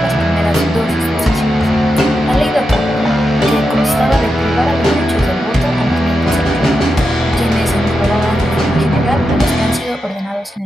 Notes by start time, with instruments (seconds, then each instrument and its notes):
Already playing: picked electric bass B1, overdriven electric guitar E2 B2 E3 G3 B3 E4, clean electric guitar E5
0.18 picked electric bass E2, overdriven electric guitar E3 G3 B3 E4
0.54 overdriven electric guitar E3 G3 B3 E4, snare, crash
0.89 picked electric bass E2, overdriven electric guitar E3 G3 B3 E4
1.25 picked electric bass D2, overdriven electric guitar D3 A3 C4 F#4, kick, crash
1.61 overdriven electric guitar A3 C4 F#4
1.96 overdriven electric guitar D3 A3 C4 F#4, clean electric guitar C5, snare, crash
2.33 overdriven electric guitar A3 C4 F#4, kick
2.68 picked electric bass A1, overdriven electric guitar D3 A3 C4 F#4, kick, crash
2.73 clean electric guitar D5
3.03 picked electric bass D2, overdriven electric guitar A3 C4 F#4
3.39 overdriven electric guitar D3 A3 C4 F#4, clean electric guitar D5, snare, crash
3.74 picked electric bass D2, overdriven electric guitar A3 C4 F#4
3.78 clean electric guitar E5
4.09 overdriven electric guitar E2 B2 E3 G3 B3 E4, picked electric bass E2, kick
4.13 crash
4.45 overdriven electric guitar E3 G3 B3 E4
4.81 overdriven electric guitar E3 G3 B3 E4, snare, crash
5.17 overdriven electric guitar E3 G3 B3 E4, kick
5.53 picked electric bass B1, overdriven electric guitar E2 B2 E3 G3 B3 E4, kick, crash
5.89 picked electric bass E2, overdriven electric guitar E3 G3 B3 E4
6.25 overdriven electric guitar E3 G3 B3 E4, snare
6.44 snare
6.60 picked electric bass D2, overdriven electric guitar E3 G3 B3 E4, snare
6.79 picked electric bass E2, snare
6.94 picked electric bass E1, overdriven electric guitar E2 B2 E3 G3 B3 E4, kick, crash
7.33 kick, crash
7.52 crash
7.69 kick, crash
7.87 crash
8.04 kick, crash
8.22 crash
8.40 kick, crash
8.57 snare
8.75 high tom
8.93 mid tom
9.11 mid tom
9.29 floor tom
9.39 picked electric bass E1, overdriven electric guitar E2 B2 E3 G3 B3 E4, kick, snare, crash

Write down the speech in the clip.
las primeras dos disposiciones. La ley de Ocampo, que constaba de privar a los derechos del voto a los miembros del clero, quienes englobaban de forma general a los que han sido ordenados en